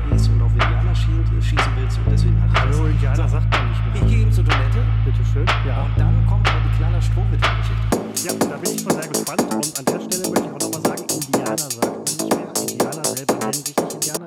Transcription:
0.12 2.05 A1 medium
0.60 clap loud
1.58 clap loud
2.07 4.00 A1 medium
2.55 clap loud
3.53 clap loud
4.02 5.95 A1 medium
4.51 clap loud
5.48 clap loud
5.97 7.90 A1 medium
6.46 clap loud
7.43 clap loud
7.92 8.24 A1 loud
7.92 kick loud
7.92 closed hi-hat medium
8.17 open hi-hat loud
8.29 8.60 A1 medium
8.29 closed hi-hat medium
8.41 kick loud
8.41 closed hi-hat medium
8.65 8.97 A1 medium
8.65 open hi-hat loud
8.78 closed hi-hat medium
8.90 kick loud
8.90 closed hi-hat medium
9.02 closed hi-hat soft
9.14 9.23 A1 medium
9.14 open hi-hat loud
9.27 closed hi-hat medium
9.39 kick loud
9.39 closed hi-hat medium
9.51 9.60 A2 loud
9.51 closed hi-hat soft
9.63 open hi-hat loud
9.75 closed hi-hat medium
9.87 10.19 A1 loud
9.87 kick loud
9.87 closed hi-hat medium
10.12 open hi-hat loud
10.24 10.55 A1 medium
10.24 closed hi-hat medium
10.36 kick loud
10.36 closed hi-hat medium
10.60 10.92 A1 medium
10.60 open hi-hat loud
10.73 closed hi-hat medium
10.85 kick loud
10.85 closed hi-hat medium
10.97 closed hi-hat soft
11.09 11.19 A1 medium
11.09 open hi-hat loud
11.22 closed hi-hat soft
11.33 kick loud
11.33 closed hi-hat medium
11.46 11.55 A2 loud
11.46 closed hi-hat soft
11.58 open hi-hat loud
11.70 closed hi-hat medium
11.82 12.14 A1 loud
11.82 kick loud
11.82 closed hi-hat medium
12.07 open hi-hat loud
12.19 12.51 A1 medium
12.19 closed hi-hat medium
12.31 kick loud
12.31 closed hi-hat medium
12.55 12.87 A1 medium
12.55 open hi-hat loud
12.68 closed hi-hat medium
12.80 kick loud
12.80 closed hi-hat medium
12.92 closed hi-hat soft
13.04 13.14 A1 medium
13.04 open hi-hat loud
13.17 closed hi-hat soft
13.29 kick loud
13.29 closed hi-hat medium
13.41 13.50 A2 loud
13.41 closed hi-hat soft
13.53 open hi-hat loud
13.66 closed hi-hat medium
13.78 14.09 A1 loud
13.78 kick loud
13.78 closed hi-hat medium
13.90 closed hi-hat soft
14.02 open hi-hat loud

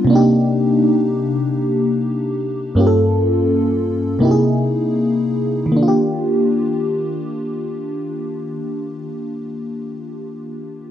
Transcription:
0.00 0.11 G3 medium
0.00 0.11 B3 medium
0.00 0.10 D4 medium
0.00 0.14 F4 medium
0.05 2.71 C3 medium
0.05 2.72 A#3 medium
0.10 2.74 D4 medium
0.10 2.75 D#4 medium
0.15 2.76 G4 medium
2.75 4.20 G2 medium
2.75 4.19 A#3 medium
2.75 4.21 C#4 medium
2.75 4.22 F4 medium
2.81 2.86 G4 medium
2.87 4.26 A4 medium
4.19 5.76 C3 medium
4.19 5.71 A#3 medium
4.19 5.77 D#4 medium
4.19 5.78 E4 medium
4.25 4.31 G4 medium
4.31 5.82 G#4 medium
5.66 8.83 D#3 medium
5.72 8.89 A#3 medium
5.77 8.93 D4 medium
5.83 8.99 F4 medium
5.88 9.05 G4 medium

